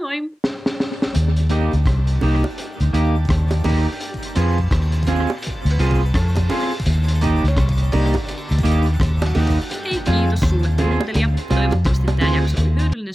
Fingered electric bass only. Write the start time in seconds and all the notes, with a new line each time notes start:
1.16 D#2
1.73 D2
1.86 C2
2.22 C2
2.80 D2
2.93 D#2
3.29 D#2
3.65 D#2
4.37 F2
4.71 D#2
5.65 D2
5.79 C2
6.15 F2
6.86 D#2
7.44 D2
7.57 C2
7.94 C2
8.51 D2
8.65 D#2
9.00 D#2
9.36 D#2
10.08 F2
10.43 D#2
11.15 D2
11.51 C2
11.73 F2
11.86 C2
12.22 D2
12.58 D#2